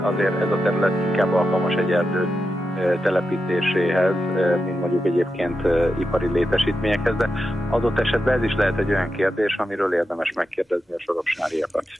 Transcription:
\new Staff \with { instrumentName = "Pipe organ" } { \clef bass \time 4/4 \key cis \minor \tempo 4 = 41 << { <a fis' a'>4. <gis gis'>8 <fis cis' fis'>4. r8 | <cis,, cis, gis, e gis cis'>1 | } \\ { <cis fis>1 | r1 | } >> }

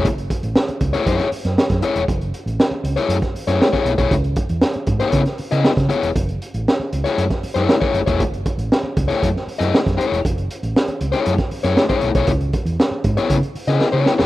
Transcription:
<<
  \new Staff \with { instrumentName = "Overdriven electric guitar" } { \time 4/4 \key fis \dorian \tempo 4 = 118 r4. r16 <a e' gis' cis''>16 <a e' gis' cis''>8 r4 <a e' gis' cis''>16 r16 | r4. r16 <a e' gis' cis''>16 r8. <a e' gis' cis''>16 r16 <a e' gis' cis''>16 r16 <a e' gis' cis''>16 | r4. r16 <b e' gis' cis''>8 r8 <b e' gis' dis''>16 r8 <b e' gis' cis''>16 r16 | r4. r16 <a e' gis' cis''>16 r8. <a e' gis' cis''>8 <a e' gis' cis''>16 r16 <a e' gis' cis''>16 |
r4. r16 <a e' gis' cis''>16 r8. <a e' gis' dis''>16 r8 <a e' gis' cis''>8 | r4. r16 <a e' gis' cis''>8 r8 <a e' gis' cis''>16 r16 <a e' gis' cis''>8 <a e' gis' cis''>16 | r4. r16 <b e' gis' cis''>16 r8. <b e' gis' dis''>16 r16 <b e' gis' cis''>8 <b e' gis' cis''>16 | }
  \new Staff \with { instrumentName = "Fingered electric bass" } { \clef bass \time 4/4 \key fis \dorian fis,,8 r16 a,,16 r8 cis,16 r16 fis,16 r8 fis,16 r16 fis,16 r16 e,,16 | fis,,8 r16 a,,16 r8 cis,16 r16 fis,16 r8 fis,16 r8 b,,16 b,,16 | cis,8 r16 e,16 r8 gis,16 r16 cis16 r8 cis16 r16 cis16 r16 e,,16 | fis,,8 r16 a,,16 r8 cis,16 r16 fis,16 r8 fis,16 r8 fis,,16 e,,16 |
fis,,8 r16 a,,16 r8 cis,16 r16 fis,16 r8 fis,16 r16 fis,16 r16 e,,16 | fis,,8 r16 a,,16 r8 cis,16 r16 fis,16 r8 fis,16 r8 b,,16 b,,16 | cis,8 r16 e,16 r8 gis,16 r16 cis16 r8 cis16 r16 cis16 r16 e,,16 | }
  \new DrumStaff \with { instrumentName = "Drums" } \drummode { \time 4/4 <hh bd>16 hh16 <hh bd>16 hh16 sn16 hh16 <hh bd>16 <hh sn>16 <hh bd>16 <hh sn>16 hho16 <hh sn>16 sn16 <hh bd sn>16 hh16 hh16 | <hh bd>16 hh16 hh16 hh16 sn8 hh16 <hh sn>16 hh16 <hh bd sn>16 hho16 <hh sn>16 sn16 <hh bd sn>16 hh16 <hh bd>16 | <hh bd>16 hh16 <hh bd>16 hh16 sn16 hh16 <hh bd>16 <hh sn>16 <hh bd>16 <hh sn>16 hho16 <hh sn>16 sn16 <hh bd sn>16 hh16 hh16 | <hh bd>16 hh16 hh16 hh16 sn8 hh16 <hh sn>16 hh16 <hh bd sn>16 hho16 <hh sn>16 sn16 <bd sn>16 hh16 <hh bd>16 |
<hh bd>16 hh16 <hh bd>16 hh16 sn8 <hh bd>16 <hh sn>16 <hh bd>16 sn16 hho16 <hh sn>16 sn16 <hh bd sn>16 hh16 hh16 | <hh bd>16 hh16 hh16 hh16 sn16 hh16 hh16 <hh sn>16 hh16 <hh bd sn>16 hho16 <hh sn>16 sn16 <hh bd sn>16 hh16 <hh bd>16 | <hh bd>16 hh16 <hh bd>16 hh16 sn8 <hh bd>16 <hh sn>16 <hh bd>16 hh16 hho16 <hh sn>16 sn8 sn16 sn16 | }
>>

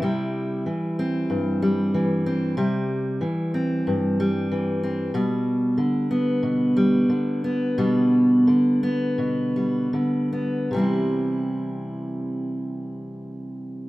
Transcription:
\new Staff \with { instrumentName = "Steel-string acoustic guitar" } { \clef bass \time 4/4 \key c \major \tempo 4 = 92 << { <g e'>4. c'4 g4 c'8 | g4. c'4 g4 c'8 | g4. b4 g4 b8 | g4. b4 g4 b8 |
<e g c' e'>1 | } \\ { c4 e4 g,4 e4 | c4 e4 g,4 e4 | b,4 d4 b,4 d4 | b,4 d4 b,4 d4 |
c1 | } >> }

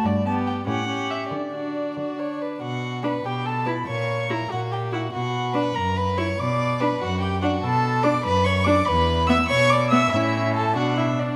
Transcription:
<<
  \new Staff \with { instrumentName = "Violin" } { \time 6/8 \key d \major \tempo 4. = 96 d''8 a''8 g''8 fis''4 e''8 | d''2~ d''8 r8 | \key b \minor fis''4 b''8 g''8 a''8 b''8 | cis'''4 ais''8 fis''8 g''8 fis''8 |
fis''4 b''8 ais''8 b''8 cis'''8 | d'''4 b''8 fis''8 g''8 fis''8 | a''4 d'''8 b''8 cis'''8 d'''8 | b''4 e'''8 cis'''8 d'''8 e'''8 |
e''4 a''8 fis''8 e''8 d''8 | }
  \new Staff \with { instrumentName = "Violin" } { \time 6/8 \key d \major r8 g'4 g'8 g'4 | r8 fis'4 fis'8 cis''8 b'8 | \key b \minor fis'4 b'8 g'8 a'8 b'8 | cis''4 ais'8 fis'8 g'8 fis'8 |
fis'4 b'8 ais'8 b'8 cis''8 | d''4 b'8 fis'8 g'8 fis'8 | a'4 d''8 b'8 cis''8 d''8 | b'4 e''8 cis''8 d''8 e''8 |
e'4 a'8 fis'8 e'8 d'8 | }
  \new Staff \with { instrumentName = "Viola" } { \time 6/8 \key d \major r8 b4 cis'8 cis'4 | r8 d'4. d'4 | \key b \minor r4 d'16 r4 r16 e'16 r16 | r4 e'16 r4 r16 e'16 r16 |
r4 d'16 r4 r16 e'16 r16 | r4 d'16 r4 r16 d'16 r16 | r4 d'16 r4 r16 d'16 r16 | r4 b16 r4 r16 b16 r16 |
cis'4. d'4. | }
  \new Staff \with { instrumentName = "Cello" } { \clef bass \time 6/8 \key d \major g,4. a,4. | d4. d4. | \key b \minor b,4. b,4. | ais,4. ais,4. |
b,4. fis,4. | b,4. fis,4. | b,4. fis,4. | e,4. b,4. |
a,4. b,4. | }
>>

